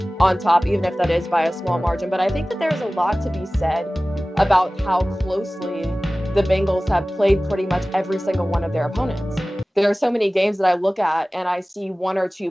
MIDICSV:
0, 0, Header, 1, 9, 480
1, 0, Start_track
1, 0, Key_signature, 2, "major"
1, 0, Tempo, 833333
1, 120, Time_signature, 4, 2, 24, 8
1, 5546, End_track
2, 0, Start_track
2, 0, Title_t, "String machine"
2, 0, Program_c, 0, 50
2, 0, Note_on_c, 0, 69, 78
2, 0, Note_on_c, 0, 78, 74
2, 0, Note_on_c, 0, 83, 90
2, 2016, Note_off_c, 0, 69, 0
2, 2017, Note_off_c, 0, 78, 0
2, 2017, Note_off_c, 0, 83, 0
2, 2039, Note_on_c, 0, 78, 77
2, 2040, Note_on_c, 0, 69, 82
2, 2040, Note_on_c, 0, 85, 73
2, 5546, Note_off_c, 0, 69, 0
2, 5546, Note_off_c, 0, 78, 0
2, 5546, Note_off_c, 0, 85, 0
2, 5546, End_track
3, 0, Start_track
3, 0, Title_t, "Soft synth lead"
3, 0, Program_c, 1, 80
3, 0, Note_on_c, 1, 69, 100
3, 123, Note_on_c, 1, 71, 107
3, 132, Note_off_c, 1, 69, 0
3, 842, Note_on_c, 1, 74, 116
3, 850, Note_off_c, 1, 71, 0
3, 1801, Note_on_c, 1, 76, 103
3, 1809, Note_off_c, 1, 74, 0
3, 2040, Note_off_c, 1, 76, 0
3, 2043, Note_on_c, 1, 74, 113
3, 2521, Note_on_c, 1, 71, 94
3, 2530, Note_off_c, 1, 74, 0
3, 2755, Note_off_c, 1, 71, 0
3, 2758, Note_on_c, 1, 73, 100
3, 5136, Note_off_c, 1, 73, 0
3, 5161, Note_on_c, 1, 74, 119
3, 5404, Note_on_c, 1, 71, 120
3, 5413, Note_off_c, 1, 74, 0
3, 5546, Note_off_c, 1, 71, 0
3, 5546, End_track
4, 0, Start_track
4, 0, Title_t, "Clean electric guitar"
4, 0, Program_c, 2, 27
4, 477, Note_on_c, 2, 66, 82
4, 480, Note_on_c, 2, 67, 76
4, 485, Note_on_c, 2, 69, 76
4, 487, Note_on_c, 2, 74, 91
4, 597, Note_off_c, 2, 66, 0
4, 598, Note_off_c, 2, 67, 0
4, 601, Note_off_c, 2, 69, 0
4, 602, Note_off_c, 2, 74, 0
4, 960, Note_on_c, 2, 66, 77
4, 963, Note_on_c, 2, 67, 73
4, 966, Note_on_c, 2, 69, 74
4, 969, Note_on_c, 2, 74, 88
4, 1078, Note_off_c, 2, 66, 0
4, 1080, Note_off_c, 2, 67, 0
4, 1081, Note_off_c, 2, 69, 0
4, 1083, Note_off_c, 2, 74, 0
4, 1315, Note_on_c, 2, 66, 85
4, 1319, Note_on_c, 2, 67, 81
4, 1321, Note_on_c, 2, 69, 76
4, 1326, Note_on_c, 2, 71, 92
4, 1441, Note_off_c, 2, 66, 0
4, 1443, Note_off_c, 2, 67, 0
4, 1445, Note_off_c, 2, 69, 0
4, 1447, Note_off_c, 2, 71, 0
4, 1792, Note_on_c, 2, 66, 91
4, 1796, Note_on_c, 2, 67, 83
4, 1799, Note_on_c, 2, 69, 82
4, 1803, Note_on_c, 2, 73, 100
4, 1920, Note_off_c, 2, 66, 0
4, 1922, Note_off_c, 2, 67, 0
4, 1923, Note_off_c, 2, 69, 0
4, 1926, Note_off_c, 2, 73, 0
4, 2395, Note_on_c, 2, 62, 83
4, 2399, Note_on_c, 2, 66, 73
4, 2402, Note_on_c, 2, 69, 76
4, 2406, Note_on_c, 2, 73, 93
4, 2516, Note_off_c, 2, 62, 0
4, 2518, Note_off_c, 2, 66, 0
4, 2519, Note_off_c, 2, 69, 0
4, 2521, Note_off_c, 2, 73, 0
4, 2876, Note_on_c, 2, 62, 82
4, 2880, Note_on_c, 2, 66, 72
4, 2883, Note_on_c, 2, 69, 74
4, 2887, Note_on_c, 2, 73, 89
4, 2996, Note_off_c, 2, 62, 0
4, 2998, Note_off_c, 2, 66, 0
4, 3000, Note_off_c, 2, 69, 0
4, 3002, Note_off_c, 2, 73, 0
4, 3232, Note_on_c, 2, 62, 88
4, 3236, Note_on_c, 2, 66, 76
4, 3240, Note_on_c, 2, 69, 78
4, 3242, Note_on_c, 2, 71, 99
4, 3360, Note_off_c, 2, 62, 0
4, 3362, Note_off_c, 2, 66, 0
4, 3363, Note_off_c, 2, 69, 0
4, 3365, Note_off_c, 2, 71, 0
4, 3711, Note_on_c, 2, 62, 94
4, 3714, Note_on_c, 2, 66, 79
4, 3717, Note_on_c, 2, 69, 83
4, 3721, Note_on_c, 2, 73, 96
4, 3839, Note_off_c, 2, 62, 0
4, 3841, Note_off_c, 2, 66, 0
4, 3843, Note_off_c, 2, 69, 0
4, 3844, Note_off_c, 2, 73, 0
4, 4313, Note_on_c, 2, 62, 82
4, 4316, Note_on_c, 2, 66, 75
4, 4321, Note_on_c, 2, 69, 75
4, 4324, Note_on_c, 2, 71, 94
4, 4435, Note_off_c, 2, 62, 0
4, 4436, Note_off_c, 2, 66, 0
4, 4439, Note_off_c, 2, 69, 0
4, 4440, Note_off_c, 2, 71, 0
4, 4792, Note_on_c, 2, 62, 83
4, 4795, Note_on_c, 2, 66, 74
4, 4799, Note_on_c, 2, 69, 74
4, 4803, Note_on_c, 2, 73, 93
4, 4914, Note_off_c, 2, 62, 0
4, 4916, Note_off_c, 2, 66, 0
4, 4918, Note_off_c, 2, 69, 0
4, 4920, Note_off_c, 2, 73, 0
4, 5152, Note_on_c, 2, 62, 88
4, 5156, Note_on_c, 2, 66, 80
4, 5159, Note_on_c, 2, 69, 78
4, 5163, Note_on_c, 2, 73, 94
4, 5280, Note_off_c, 2, 62, 0
4, 5282, Note_off_c, 2, 66, 0
4, 5284, Note_off_c, 2, 69, 0
4, 5286, Note_off_c, 2, 73, 0
4, 5546, End_track
5, 0, Start_track
5, 0, Title_t, "Tine electric piano"
5, 0, Program_c, 3, 4
5, 0, Control_c, 3, 64, 127
5, 0, Note_on_c, 3, 55, 89
5, 0, Note_on_c, 3, 59, 77
5, 0, Note_on_c, 3, 69, 94
5, 0, Note_on_c, 3, 78, 78
5, 89, Note_off_c, 3, 55, 0
5, 91, Note_off_c, 3, 59, 0
5, 94, Note_off_c, 3, 78, 0
5, 98, Note_off_c, 3, 69, 0
5, 112, Note_on_c, 3, 55, 79
5, 117, Note_on_c, 3, 59, 67
5, 124, Note_on_c, 3, 78, 69
5, 129, Note_on_c, 3, 69, 82
5, 808, Note_off_c, 3, 55, 0
5, 811, Note_off_c, 3, 59, 0
5, 814, Note_off_c, 3, 78, 0
5, 817, Note_off_c, 3, 69, 0
5, 836, Note_on_c, 3, 55, 80
5, 839, Note_on_c, 3, 59, 70
5, 843, Note_on_c, 3, 78, 73
5, 844, Note_on_c, 3, 69, 88
5, 1295, Note_off_c, 3, 55, 0
5, 1296, Note_off_c, 3, 59, 0
5, 1298, Note_off_c, 3, 78, 0
5, 1299, Note_off_c, 3, 69, 0
5, 1312, Note_on_c, 3, 55, 83
5, 1317, Note_on_c, 3, 59, 80
5, 1322, Note_on_c, 3, 78, 78
5, 1329, Note_on_c, 3, 69, 91
5, 2008, Note_off_c, 3, 55, 0
5, 2011, Note_off_c, 3, 59, 0
5, 2013, Note_off_c, 3, 78, 0
5, 2017, Note_off_c, 3, 69, 0
5, 2030, Note_on_c, 3, 54, 79
5, 2037, Note_on_c, 3, 74, 72
5, 2042, Note_on_c, 3, 62, 66
5, 2047, Control_c, 3, 64, 0
5, 2048, Note_on_c, 3, 69, 84
5, 2149, Control_c, 3, 64, 127
5, 2727, Note_off_c, 3, 54, 0
5, 2731, Note_off_c, 3, 74, 0
5, 2733, Note_off_c, 3, 62, 0
5, 2736, Note_off_c, 3, 69, 0
5, 2755, Note_on_c, 3, 54, 80
5, 2758, Note_on_c, 3, 73, 73
5, 2762, Note_on_c, 3, 62, 75
5, 2765, Note_on_c, 3, 69, 91
5, 3215, Note_off_c, 3, 54, 0
5, 3216, Note_off_c, 3, 73, 0
5, 3218, Note_off_c, 3, 62, 0
5, 3219, Note_off_c, 3, 69, 0
5, 3232, Note_on_c, 3, 54, 89
5, 3237, Note_on_c, 3, 73, 79
5, 3244, Note_on_c, 3, 62, 79
5, 3249, Note_on_c, 3, 69, 94
5, 3928, Note_off_c, 3, 54, 0
5, 3931, Note_off_c, 3, 73, 0
5, 3934, Note_off_c, 3, 62, 0
5, 3937, Note_off_c, 3, 69, 0
5, 3949, Note_on_c, 3, 54, 78
5, 3955, Note_on_c, 3, 73, 68
5, 3960, Note_on_c, 3, 62, 69
5, 3966, Note_on_c, 3, 69, 84
5, 4647, Note_off_c, 3, 54, 0
5, 4650, Note_off_c, 3, 73, 0
5, 4652, Note_off_c, 3, 62, 0
5, 4655, Note_off_c, 3, 69, 0
5, 4674, Note_on_c, 3, 54, 84
5, 4678, Note_on_c, 3, 73, 74
5, 4680, Note_on_c, 3, 62, 75
5, 4684, Note_on_c, 3, 69, 91
5, 5134, Note_off_c, 3, 54, 0
5, 5136, Note_off_c, 3, 73, 0
5, 5137, Note_off_c, 3, 62, 0
5, 5139, Note_off_c, 3, 69, 0
5, 5149, Note_on_c, 3, 54, 87
5, 5161, Note_on_c, 3, 62, 81
5, 5167, Note_on_c, 3, 69, 96
5, 5546, Note_off_c, 3, 54, 0
5, 5546, Note_off_c, 3, 62, 0
5, 5546, Note_off_c, 3, 69, 0
5, 5546, End_track
6, 0, Start_track
6, 0, Title_t, "Fretless electric bass"
6, 0, Program_c, 4, 35
6, 116, Note_on_c, 4, 43, 99
6, 194, Note_off_c, 4, 43, 0
6, 363, Note_on_c, 4, 43, 97
6, 481, Note_off_c, 4, 43, 0
6, 598, Note_on_c, 4, 38, 97
6, 675, Note_off_c, 4, 38, 0
6, 964, Note_on_c, 4, 47, 106
6, 1035, Note_off_c, 4, 47, 0
6, 1319, Note_on_c, 4, 31, 94
6, 1395, Note_off_c, 4, 31, 0
6, 1798, Note_on_c, 4, 38, 103
6, 1949, Note_off_c, 4, 38, 0
6, 2042, Note_on_c, 4, 38, 103
6, 2117, Note_off_c, 4, 38, 0
6, 2279, Note_on_c, 4, 38, 97
6, 2429, Note_off_c, 4, 38, 0
6, 2519, Note_on_c, 4, 33, 97
6, 2595, Note_off_c, 4, 33, 0
6, 2885, Note_on_c, 4, 42, 106
6, 2956, Note_off_c, 4, 42, 0
6, 3362, Note_on_c, 4, 33, 84
6, 3434, Note_off_c, 4, 33, 0
6, 3478, Note_on_c, 4, 33, 88
6, 3717, Note_off_c, 4, 33, 0
6, 3717, Note_on_c, 4, 38, 80
6, 3869, Note_off_c, 4, 38, 0
6, 3961, Note_on_c, 4, 38, 99
6, 4036, Note_off_c, 4, 38, 0
6, 4202, Note_on_c, 4, 38, 97
6, 4319, Note_off_c, 4, 38, 0
6, 4438, Note_on_c, 4, 33, 96
6, 4515, Note_off_c, 4, 33, 0
6, 4805, Note_on_c, 4, 42, 101
6, 5043, Note_off_c, 4, 42, 0
6, 5043, Note_on_c, 4, 47, 92
6, 5114, Note_off_c, 4, 47, 0
6, 5163, Note_on_c, 4, 33, 80
6, 5402, Note_off_c, 4, 33, 0
6, 5546, End_track
7, 0, Start_track
7, 0, Title_t, "Muted clean electric guitar strokes"
7, 353, Note_on_c, 9, 29, 85
7, 411, Note_off_c, 9, 29, 0
7, 833, Note_on_c, 9, 29, 88
7, 891, Note_off_c, 9, 29, 0
7, 2273, Note_on_c, 9, 29, 89
7, 2331, Note_off_c, 9, 29, 0
7, 2753, Note_on_c, 9, 29, 89
7, 2811, Note_off_c, 9, 29, 0
7, 4188, Note_on_c, 9, 29, 88
7, 4246, Note_off_c, 9, 29, 0
7, 4672, Note_on_c, 9, 29, 86
7, 4730, Note_off_c, 9, 29, 0
7, 5546, End_track
8, 0, Start_track
8, 0, Title_t, "Muted fretless electric bass strokes"
8, 485, Note_on_c, 9, 29, 45
8, 542, Note_off_c, 9, 29, 0
8, 4323, Note_on_c, 9, 29, 47
8, 4380, Note_off_c, 9, 29, 0
8, 5546, End_track
9, 0, Start_track
9, 0, Title_t, "Drums"
9, 4, Note_on_c, 9, 42, 49
9, 61, Note_off_c, 9, 42, 0
9, 116, Note_on_c, 9, 36, 117
9, 119, Note_on_c, 9, 42, 79
9, 174, Note_off_c, 9, 36, 0
9, 177, Note_off_c, 9, 42, 0
9, 242, Note_on_c, 9, 42, 35
9, 300, Note_off_c, 9, 42, 0
9, 358, Note_on_c, 9, 42, 78
9, 362, Note_on_c, 9, 36, 104
9, 416, Note_off_c, 9, 42, 0
9, 420, Note_off_c, 9, 36, 0
9, 483, Note_on_c, 9, 42, 50
9, 540, Note_off_c, 9, 42, 0
9, 599, Note_on_c, 9, 38, 113
9, 599, Note_on_c, 9, 42, 80
9, 656, Note_off_c, 9, 38, 0
9, 656, Note_off_c, 9, 42, 0
9, 722, Note_on_c, 9, 42, 35
9, 780, Note_off_c, 9, 42, 0
9, 839, Note_on_c, 9, 42, 77
9, 896, Note_off_c, 9, 42, 0
9, 961, Note_on_c, 9, 42, 48
9, 1019, Note_off_c, 9, 42, 0
9, 1076, Note_on_c, 9, 36, 106
9, 1077, Note_on_c, 9, 42, 81
9, 1134, Note_off_c, 9, 36, 0
9, 1135, Note_off_c, 9, 42, 0
9, 1318, Note_on_c, 9, 42, 73
9, 1375, Note_off_c, 9, 42, 0
9, 1443, Note_on_c, 9, 42, 51
9, 1500, Note_off_c, 9, 42, 0
9, 1559, Note_on_c, 9, 38, 114
9, 1559, Note_on_c, 9, 42, 79
9, 1617, Note_off_c, 9, 38, 0
9, 1617, Note_off_c, 9, 42, 0
9, 1683, Note_on_c, 9, 42, 35
9, 1741, Note_off_c, 9, 42, 0
9, 1800, Note_on_c, 9, 42, 80
9, 1858, Note_off_c, 9, 42, 0
9, 1923, Note_on_c, 9, 42, 50
9, 1980, Note_off_c, 9, 42, 0
9, 2040, Note_on_c, 9, 42, 79
9, 2041, Note_on_c, 9, 36, 120
9, 2098, Note_off_c, 9, 42, 0
9, 2099, Note_off_c, 9, 36, 0
9, 2165, Note_on_c, 9, 42, 38
9, 2223, Note_off_c, 9, 42, 0
9, 2280, Note_on_c, 9, 42, 77
9, 2337, Note_off_c, 9, 42, 0
9, 2404, Note_on_c, 9, 42, 49
9, 2461, Note_off_c, 9, 42, 0
9, 2519, Note_on_c, 9, 38, 116
9, 2519, Note_on_c, 9, 42, 82
9, 2577, Note_off_c, 9, 38, 0
9, 2577, Note_off_c, 9, 42, 0
9, 2643, Note_on_c, 9, 42, 37
9, 2700, Note_off_c, 9, 42, 0
9, 2759, Note_on_c, 9, 36, 59
9, 2759, Note_on_c, 9, 42, 80
9, 2816, Note_off_c, 9, 42, 0
9, 2817, Note_off_c, 9, 36, 0
9, 2881, Note_on_c, 9, 42, 52
9, 2885, Note_on_c, 9, 36, 95
9, 2938, Note_off_c, 9, 42, 0
9, 2942, Note_off_c, 9, 36, 0
9, 2998, Note_on_c, 9, 36, 108
9, 2998, Note_on_c, 9, 42, 82
9, 3055, Note_off_c, 9, 42, 0
9, 3056, Note_off_c, 9, 36, 0
9, 3237, Note_on_c, 9, 42, 78
9, 3295, Note_off_c, 9, 42, 0
9, 3360, Note_on_c, 9, 42, 53
9, 3418, Note_off_c, 9, 42, 0
9, 3476, Note_on_c, 9, 38, 114
9, 3476, Note_on_c, 9, 42, 78
9, 3534, Note_off_c, 9, 38, 0
9, 3534, Note_off_c, 9, 42, 0
9, 3601, Note_on_c, 9, 42, 37
9, 3659, Note_off_c, 9, 42, 0
9, 3716, Note_on_c, 9, 42, 80
9, 3773, Note_off_c, 9, 42, 0
9, 3841, Note_on_c, 9, 42, 52
9, 3899, Note_off_c, 9, 42, 0
9, 3957, Note_on_c, 9, 42, 83
9, 3961, Note_on_c, 9, 36, 112
9, 4014, Note_off_c, 9, 42, 0
9, 4019, Note_off_c, 9, 36, 0
9, 4080, Note_on_c, 9, 42, 40
9, 4138, Note_off_c, 9, 42, 0
9, 4196, Note_on_c, 9, 42, 84
9, 4202, Note_on_c, 9, 36, 103
9, 4253, Note_off_c, 9, 42, 0
9, 4259, Note_off_c, 9, 36, 0
9, 4321, Note_on_c, 9, 42, 54
9, 4379, Note_off_c, 9, 42, 0
9, 4438, Note_on_c, 9, 38, 120
9, 4438, Note_on_c, 9, 42, 88
9, 4496, Note_off_c, 9, 38, 0
9, 4496, Note_off_c, 9, 42, 0
9, 4561, Note_on_c, 9, 42, 38
9, 4619, Note_off_c, 9, 42, 0
9, 4678, Note_on_c, 9, 42, 85
9, 4736, Note_off_c, 9, 42, 0
9, 4801, Note_on_c, 9, 42, 53
9, 4859, Note_off_c, 9, 42, 0
9, 4917, Note_on_c, 9, 42, 79
9, 4922, Note_on_c, 9, 36, 111
9, 4975, Note_off_c, 9, 42, 0
9, 4980, Note_off_c, 9, 36, 0
9, 5157, Note_on_c, 9, 42, 82
9, 5163, Note_on_c, 9, 36, 60
9, 5215, Note_off_c, 9, 42, 0
9, 5221, Note_off_c, 9, 36, 0
9, 5282, Note_on_c, 9, 42, 55
9, 5339, Note_off_c, 9, 42, 0
9, 5399, Note_on_c, 9, 38, 119
9, 5399, Note_on_c, 9, 42, 81
9, 5456, Note_off_c, 9, 38, 0
9, 5456, Note_off_c, 9, 42, 0
9, 5523, Note_on_c, 9, 42, 38
9, 5523, Note_on_c, 9, 48, 53
9, 5546, Note_off_c, 9, 42, 0
9, 5546, Note_off_c, 9, 48, 0
9, 5546, End_track
0, 0, End_of_file